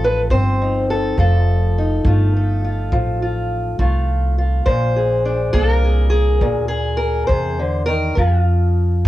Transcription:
0.00 0.28 A1 medium
0.00 1.18 F3 medium
0.00 0.30 C4 medium
0.00 0.60 D#4 soft
0.00 0.31 A4 medium
0.04 0.20 B4 medium
0.30 1.15 G1 medium
0.30 1.15 C4 medium
0.30 0.89 C5 medium
0.30 kick medium
0.62 1.15 D#4 soft
0.90 1.19 A4 medium
1.18 2.03 F1 medium
1.18 2.92 F3 medium
1.18 2.35 A4 medium
1.18 kick medium
1.78 4.65 D#4 soft
2.05 2.90 G1 medium
2.05 3.78 A3 medium
2.05 2.64 F4 soft
2.05 kick medium
2.36 4.65 A4 soft
2.64 3.22 F4 soft
2.92 3.77 A1 medium
2.92 6.43 F3 medium
2.92 kick medium
3.22 3.80 F4 soft
3.79 4.64 C2 medium
3.79 4.63 A3 medium
3.79 4.38 F4 soft
3.79 kick medium
4.38 4.96 F4 soft
4.66 5.52 A#1 medium
4.66 6.41 A#2 medium
4.66 5.52 C5 medium
4.66 kick medium
4.96 5.83 G#4 soft
5.25 8.14 D4 soft
5.53 6.39 C2 medium
5.53 8.14 A#3 medium
5.53 5.73 A4 loud
5.53 kick medium
5.73 6.71 A#4 loud
5.84 6.09 G#4 soft
6.10 6.67 G#4 medium
6.41 7.27 D2 medium
6.41 7.30 A#2 medium
6.41 kick medium
6.68 7.58 G#4 medium
6.97 7.27 A#4 medium
7.27 8.15 E2 medium
7.27 7.60 C3 medium
7.27 7.85 C5 medium
7.27 kick medium
7.59 7.87 D3 medium
7.86 8.17 D#3 medium
7.86 8.17 A#4 medium
8.15 9.03 F2 medium
8.15 9.07 F3 medium
8.15 9.07 F4 medium
8.15 kick medium

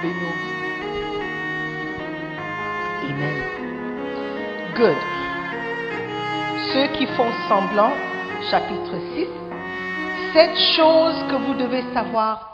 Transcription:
0.02 2.35 F#2 medium
0.02 0.83 F#4 medium
0.23 0.54 D#3 soft
0.43 0.74 A#3 soft
0.62 0.94 D#3 soft
0.81 1.14 A#3 soft
0.81 1.23 G#4 medium
1.02 1.33 D#3 soft
1.21 1.52 A#3 soft
1.21 2.01 F#4 medium
1.41 1.72 D#3 soft
1.60 1.91 A#3 soft
1.80 2.10 D#3 soft
1.99 2.18 F3 soft
1.99 2.39 D#4 medium
2.18 2.38 D#3 soft
2.37 4.69 G#2 medium
2.37 3.16 F4 medium
2.58 2.90 G#3 soft
2.78 3.09 F3 soft
2.97 3.29 G#3 soft
3.17 3.49 B3 soft
3.17 3.59 F#4 medium
3.38 3.69 G#3 soft
3.58 3.89 F3 soft
3.58 3.99 B3 medium
3.78 4.09 G#3 soft
3.97 4.28 B3 soft
3.97 4.38 C#4 medium
4.17 4.47 G#3 soft
4.36 4.55 A#3 soft
4.36 4.76 D#4 medium
4.55 4.74 G#3 soft
4.74 5.88 C#2 medium
4.74 5.53 F4 medium
4.94 5.24 F3 soft
5.13 5.43 C#4 soft
5.32 5.63 F3 soft
5.51 5.83 A#3 soft
5.51 5.92 A#4 medium
5.72 5.91 F3 soft
5.90 7.05 B1 medium
5.90 5.98 G#4 medium
5.97 6.06 A#4 medium
6.05 6.71 G#4 loud
6.11 6.42 D#3 soft
6.32 6.62 D#4 soft
6.50 6.81 D#3 soft
6.69 7.00 G#3 soft
6.69 7.08 D#4 medium
6.88 7.08 D#3 soft
7.08 8.25 A#1 medium
7.08 7.90 F4 medium
7.28 7.59 F#3 soft
7.46 7.79 C#4 soft
7.67 7.99 F#3 soft
7.87 8.20 A#3 soft
7.87 8.32 F#4 medium
8.08 8.28 F#3 soft
8.28 9.48 G#2 medium
8.28 8.70 G#4 medium
8.48 8.81 F3 soft
8.69 9.02 F4 soft
8.90 9.23 F3 soft
9.10 9.43 B3 soft
9.30 9.52 F3 soft
9.51 10.77 F#2 medium
9.51 10.83 F#4 medium
9.74 10.08 F#3 soft
9.95 10.29 D#4 soft
10.16 10.51 F#3 soft
10.37 10.72 A#3 soft
10.59 10.81 F#3 soft
10.81 12.15 G#1 soft
10.81 11.75 C#4 medium
11.03 11.40 F3 soft
11.26 11.63 B3 soft
11.49 11.87 F3 soft
11.72 12.11 B3 soft
11.72 12.15 B3 medium
11.96 12.15 F3 soft

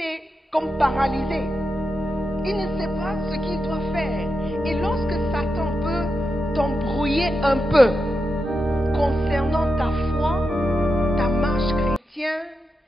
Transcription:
0.58 4.48 D#1 soft
0.58 4.48 D#2 medium
0.58 4.48 G3 soft
0.58 4.48 D#4 soft
0.58 4.48 A#4 soft
4.51 8.41 D#1 medium
4.51 8.41 D#2 medium
4.51 8.41 G#3 medium
4.51 8.41 D4 medium
4.51 8.41 A#4 medium
8.45 10.45 D#1 soft
8.45 10.45 D#2 soft
8.45 10.45 A#3 soft
8.45 10.45 D#4 soft
8.45 9.47 G4 medium
9.50 10.46 D#5 medium
10.48 11.96 F1 medium
10.48 11.96 F2 soft
10.48 11.96 G#3 soft
10.48 11.96 D4 soft
10.48 11.96 F4 soft
10.48 11.43 D5 loud
11.46 11.96 C5 medium

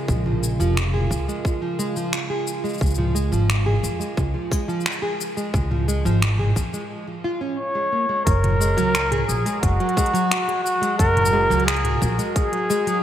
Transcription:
0.00 6.90 C#3 medium
0.00 0.24 G#3 medium
0.00 6.90 G#3 medium
0.00 6.90 F4 medium
0.00 6.90 A#4 medium
0.08 0.55 A#1 medium
0.08 kick loud
0.08 cabasa soft
0.26 0.41 F3 medium
0.26 mid tom medium
0.43 0.58 G#3 medium
0.43 cabasa medium
0.59 1.06 F1 medium
0.59 0.76 F3 medium
0.59 cabasa soft
0.77 finger snap medium
0.77 cabasa soft
0.94 1.26 G#4 medium
0.94 mid tom medium
1.11 1.25 C#2 medium
1.11 kick medium
1.11 cabasa medium
1.28 1.60 G#3 medium
1.28 cabasa soft
1.45 kick loud
1.45 cabasa soft
1.62 1.77 F3 medium
1.79 1.94 G#3 loud
1.79 cabasa medium
1.96 2.12 F3 loud
1.96 cabasa soft
2.13 finger snap medium
2.13 cabasa soft
2.30 2.62 G#4 medium
2.47 cabasa medium
2.64 2.81 G#3 medium
2.64 cabasa soft
2.69 cabasa soft
2.74 cabasa soft
2.78 3.28 C#2 medium
2.78 kick loud
2.78 cabasa soft
2.82 cabasa soft
2.86 cabasa soft
2.90 cabasa soft
2.95 3.13 F3 medium
2.95 mid tom medium
2.95 cabasa soft
3.15 3.30 G#3 medium
3.15 cabasa medium
3.32 3.79 G#1 medium
3.32 3.48 F3 loud
3.32 cabasa soft
3.50 finger snap medium
3.50 cabasa soft
3.66 3.99 G#4 medium
3.66 mid tom medium
3.83 3.98 F2 medium
3.83 cabasa medium
4.00 4.32 G#3 medium
4.00 cabasa soft
4.17 4.32 C#2 medium
4.17 kick loud
4.17 cabasa soft
4.34 4.50 F3 medium
4.51 4.67 G#3 loud
4.51 kick loud
4.51 cabasa medium
4.68 4.85 F3 loud
4.68 cabasa soft
4.81 cabasa soft
4.86 finger snap loud
4.86 cabasa soft
4.92 cabasa soft
5.02 5.35 G#4 medium
5.21 cabasa medium
5.37 5.69 G#3 medium
5.37 cabasa soft
5.54 6.01 C#2 loud
5.54 kick loud
5.54 cabasa soft
5.71 5.86 F3 medium
5.71 mid tom medium
5.88 6.03 G#3 medium
5.88 cabasa medium
6.05 6.52 G#1 medium
6.05 6.21 F3 loud
6.05 cabasa soft
6.22 finger snap medium
6.22 cabasa soft
6.39 6.72 G#4 medium
6.39 mid tom medium
6.56 6.70 F2 medium
6.56 kick medium
6.56 cabasa medium
6.74 7.06 G#3 medium
6.74 cabasa soft
7.08 7.23 F3 medium
7.24 7.40 F4 medium
7.41 7.57 C#4 medium
7.57 8.22 C#5 medium
7.75 7.91 G#3 medium
7.92 8.08 A#3 medium
8.09 8.25 G#3 medium
8.26 8.73 F#1 medium
8.26 9.24 A#4 loud
8.26 kick loud
8.26 closed hi-hat medium
8.26 cabasa soft
8.43 8.59 F#3 medium
8.43 closed hi-hat soft
8.43 mid tom medium
8.60 8.76 G#3 loud
8.60 cabasa medium
8.77 9.25 C#2 medium
8.77 8.94 F#3 loud
8.77 closed hi-hat soft
8.77 cabasa soft
8.95 finger snap loud
8.95 closed hi-hat medium
8.95 cabasa soft
9.06 13.03 F#4 medium
9.12 9.44 G#4 medium
9.12 closed hi-hat soft
9.12 mid tom medium
9.27 9.43 A#1 medium
9.27 9.60 G#4 medium
9.27 cabasa medium
9.46 9.78 G#3 medium
9.46 closed hi-hat soft
9.46 cabasa soft
9.62 9.77 F#1 medium
9.62 10.61 F#4 medium
9.62 kick loud
9.62 closed hi-hat medium
9.62 cabasa soft
9.80 9.95 F#3 medium
9.80 closed hi-hat soft
9.89 closed hi-hat soft
9.97 10.12 G#3 loud
9.97 kick loud
9.97 closed hi-hat soft
9.97 cabasa medium
10.06 closed hi-hat soft
10.14 10.30 F#3 loud
10.14 closed hi-hat soft
10.14 cabasa soft
10.31 finger snap loud
10.31 closed hi-hat medium
10.31 cabasa soft
10.48 10.80 G#4 medium
10.48 closed hi-hat soft
10.64 10.96 F#4 medium
10.64 cabasa medium
10.81 11.14 G#3 medium
10.81 closed hi-hat soft
10.81 cabasa soft
10.98 11.46 F#1 loud
10.98 11.63 A#4 loud
10.98 kick loud
10.98 closed hi-hat medium
10.98 cabasa soft
11.16 11.31 F#3 medium
11.16 closed hi-hat soft
11.16 mid tom medium
11.25 cabasa medium
11.33 11.48 G#3 loud
11.50 11.97 C#2 loud
11.50 11.66 F#3 loud
11.50 closed hi-hat soft
11.50 cabasa soft
11.60 closed hi-hat soft
11.66 12.05 G#4 medium
11.66 finger snap loud
11.66 closed hi-hat medium
11.66 cabasa soft
11.76 closed hi-hat soft
11.84 12.17 G#4 medium
11.84 closed hi-hat soft
11.84 mid tom medium
12.02 12.16 A#1 medium
12.02 kick medium
12.02 cabasa medium
12.18 12.51 G#3 medium
12.18 closed hi-hat soft
12.18 cabasa soft
12.34 12.99 G#4 loud
12.34 kick loud
12.34 closed hi-hat medium
12.34 cabasa soft
12.52 12.68 F#3 medium
12.52 closed hi-hat soft
12.70 12.85 G#3 loud
12.70 cabasa medium
12.87 13.03 F#3 loud
12.87 closed hi-hat soft
12.87 cabasa soft

